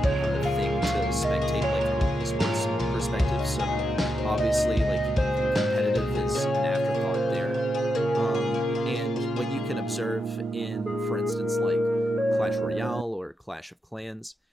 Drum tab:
RD |xxxxxxxx|xxxxxxxx|--------|--------|
TB |--x---x-|--x---x-|--------|--------|
SD |--o---o-|--o---o-|--------|--------|
BD |o----o--|o---oo--|--------|--------|